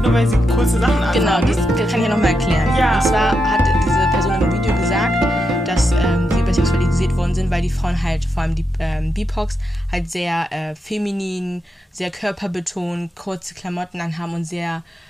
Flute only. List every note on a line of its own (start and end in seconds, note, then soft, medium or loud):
1.96 2.14 E5 medium
2.12 2.39 F5 medium
2.39 2.68 F5 medium
2.66 3.34 G5 medium
3.32 3.87 A5 loud
3.87 4.26 A5 loud
4.29 4.40 G5 medium
4.42 6.00 F5 loud